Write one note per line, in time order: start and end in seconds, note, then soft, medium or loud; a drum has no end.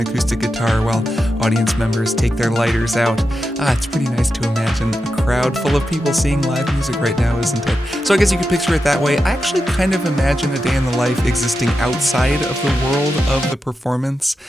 0.00 0.58 A3 medium
0.00 3.18 D4 medium
0.00 4.69 G4 medium
0.00 0.21 A4 medium
0.00 3.18 C5 medium
0.00 3.18 F5 medium
0.00 riser medium
0.06 0.15 D4 medium
0.06 closed hi-hat soft
0.18 0.28 D4 loud
0.18 kick loud
0.18 closed hi-hat soft
0.18 mid tom medium
0.31 0.37 D4 medium
0.43 0.49 D4 loud
0.43 closed hi-hat loud
0.56 0.62 F5 loud
0.56 closed hi-hat soft
0.68 1.14 A3 medium
0.68 0.78 D4 loud
0.68 kick loud
0.68 clap loud
0.68 closed hi-hat soft
0.81 0.92 D5 medium
0.93 0.99 F4 medium
0.93 closed hi-hat medium
0.93 mid tom medium
1.06 1.15 D4 medium
1.06 closed hi-hat soft
1.18 1.83 A3 medium
1.18 1.28 D4 loud
1.18 kick loud
1.18 closed hi-hat soft
1.43 1.49 D4 loud
1.43 closed hi-hat loud
1.56 1.62 F5 loud
1.56 closed hi-hat soft
1.68 1.78 F4 medium
1.68 kick loud
1.68 clap loud
1.68 closed hi-hat soft
1.68 mid tom medium
1.81 1.92 D5 medium
1.93 3.19 A3 loud
1.93 closed hi-hat medium
2.06 2.17 F4 loud
2.06 closed hi-hat soft
2.18 kick loud
2.18 closed hi-hat soft
2.31 2.40 D4 medium
2.43 2.49 F4 medium
2.43 closed hi-hat loud
2.43 mid tom medium
2.56 2.62 F5 loud
2.56 closed hi-hat soft
2.68 2.74 F4 medium
2.68 kick loud
2.68 clap loud
2.68 closed hi-hat soft
2.81 2.92 D5 medium
2.93 2.99 F4 medium
2.93 closed hi-hat medium
3.06 3.12 A4 loud
3.06 closed hi-hat soft
3.18 3.28 C#4 loud
3.18 3.95 C#4 loud
3.18 11.18 E5 medium
3.18 kick loud
3.18 closed hi-hat soft
3.18 mid tom medium
3.31 3.37 C#4 medium
3.43 3.53 E4 medium
3.43 closed hi-hat loud
3.56 11.18 A4 medium
3.56 7.18 C#5 medium
3.56 closed hi-hat soft
3.68 kick loud
3.68 clap loud
3.68 closed hi-hat soft
3.93 4.58 A3 loud
3.93 3.99 E4 medium
3.93 closed hi-hat medium
3.93 mid tom medium
4.06 4.15 C#4 medium
4.06 closed hi-hat soft
4.18 4.28 C#4 loud
4.18 kick loud
4.18 closed hi-hat soft
4.31 4.37 C#4 medium
4.43 4.49 C#4 loud
4.43 closed hi-hat loud
4.56 4.62 E5 loud
4.56 closed hi-hat soft
4.68 5.14 A3 medium
4.68 4.78 C#4 loud
4.68 kick loud
4.68 clap loud
4.68 closed hi-hat soft
4.68 mid tom medium
4.81 4.92 C#5 medium
4.93 4.99 E4 medium
4.93 closed hi-hat medium
5.06 5.15 C#4 medium
5.06 closed hi-hat soft
5.18 5.83 G3 medium
5.18 5.28 C#4 loud
5.18 kick loud
5.18 closed hi-hat soft
5.43 5.49 C#4 loud
5.43 closed hi-hat loud
5.43 mid tom medium
5.56 5.62 E5 loud
5.56 closed hi-hat soft
5.68 5.78 E4 medium
5.68 kick loud
5.68 clap loud
5.68 closed hi-hat soft
5.81 5.92 C#5 medium
5.93 7.17 E3 loud
5.93 closed hi-hat medium
6.06 6.17 E4 loud
6.06 closed hi-hat soft
6.18 kick loud
6.18 closed hi-hat soft
6.18 mid tom medium
6.31 6.40 C#4 medium
6.43 6.49 E4 medium
6.43 closed hi-hat loud
6.56 6.62 E5 loud
6.56 closed hi-hat soft
6.68 6.74 E4 medium
6.68 kick loud
6.68 clap loud
6.68 closed hi-hat soft
6.81 6.92 C#5 medium
6.93 6.99 E4 medium
6.93 closed hi-hat medium
6.93 mid tom medium
7.06 7.12 A4 loud
7.06 closed hi-hat soft
7.18 11.18 F3 medium
7.18 7.28 C4 medium
7.18 7.83 F4 medium
7.18 kick loud
7.18 closed hi-hat soft
7.31 7.37 C4 medium
7.31 cross-stick medium
7.43 7.53 F4 medium
7.43 closed hi-hat loud
7.43 mid tom medium
7.56 closed hi-hat soft
7.68 kick loud
7.68 clap loud
7.68 closed hi-hat soft
7.82 13.53 D5 medium
7.93 8.16 D4 medium
7.93 7.99 F4 medium
7.93 cross-stick medium
7.93 closed hi-hat medium
8.06 8.15 C4 medium
8.06 closed hi-hat soft
8.18 8.28 C4 loud
8.18 8.83 F4 loud
8.18 kick loud
8.18 closed hi-hat soft
8.18 mid tom medium
8.31 8.37 C4 medium
8.43 8.53 F4 medium
8.43 closed hi-hat loud
8.56 cross-stick medium
8.56 closed hi-hat soft
8.68 kick loud
8.68 clap loud
8.68 closed hi-hat soft
8.93 9.16 D4 medium
8.93 8.99 F4 medium
8.93 closed hi-hat medium
8.93 mid tom medium
9.06 9.15 C4 medium
9.06 closed hi-hat soft
9.18 9.28 C4 loud
9.18 9.83 F4 medium
9.18 kick loud
9.18 cross-stick medium
9.18 closed hi-hat soft
9.31 9.37 C4 medium
9.43 9.53 F4 medium
9.43 closed hi-hat loud
9.56 closed hi-hat soft
9.68 kick loud
9.68 clap loud
9.68 closed hi-hat soft
9.68 mid tom loud
9.81 cross-stick medium
9.93 10.16 D4 medium
9.93 9.99 F4 medium
9.93 closed hi-hat medium
10.06 10.15 C4 medium
10.06 closed hi-hat soft
10.18 10.28 C4 loud
10.18 10.83 F4 loud
10.18 kick loud
10.18 closed hi-hat soft
10.31 10.37 C4 medium
10.43 10.53 F4 medium
10.43 cross-stick medium
10.43 closed hi-hat loud
10.43 mid tom medium
10.56 closed hi-hat soft
10.68 kick loud
10.68 clap loud
10.68 closed hi-hat soft
10.93 11.16 D4 medium
10.93 10.99 F4 medium
10.93 closed hi-hat medium
11.06 11.15 C4 medium
11.06 cross-stick medium
11.06 closed hi-hat soft
11.18 13.53 G3 medium
11.18 11.28 C4 loud
11.18 11.66 F4 loud
11.18 kick loud
11.18 closed hi-hat soft
11.18 mid tom loud
11.31 11.37 C4 medium
11.31 13.53 A#4 medium
11.35 13.53 F4 medium
11.43 11.53 F4 medium
11.43 closed hi-hat loud
11.56 closed hi-hat soft
11.68 11.78 C4 loud
11.68 12.16 F4 loud
11.68 kick loud
11.68 cross-stick medium
11.68 clap loud
11.68 closed hi-hat soft
11.81 11.87 C4 medium
11.93 12.03 F4 medium
11.93 closed hi-hat medium
11.93 mid tom medium
12.06 closed hi-hat soft
12.18 12.28 C4 loud
12.18 12.66 F4 loud
12.18 kick loud
12.18 closed hi-hat soft
12.31 12.37 C4 medium
12.31 cross-stick medium
12.43 12.53 F4 medium
12.43 closed hi-hat loud
12.56 closed hi-hat soft
12.68 12.78 C4 loud
12.68 13.16 F4 loud
12.68 kick loud
12.68 clap loud
12.68 closed hi-hat soft
12.68 mid tom loud
12.81 12.87 C4 medium
12.93 13.03 F4 medium
12.93 cross-stick medium
12.93 closed hi-hat medium
13.06 closed hi-hat soft
13.18 13.28 C4 loud
13.18 13.41 F4 loud
13.18 kick loud
13.18 closed hi-hat soft
13.31 13.37 C4 medium
13.43 13.53 C4 loud
13.43 13.53 F4 loud
13.43 closed hi-hat loud
13.43 mid tom loud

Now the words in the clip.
acoustic guitar while audience members take their lighters out. Ah, it's pretty nice to imagine a crowd full of people seeing live music right now, isn't it? So, I guess you could picture it that way. I actually kind of imagine A Day in the Life existing outside of the world of the performance.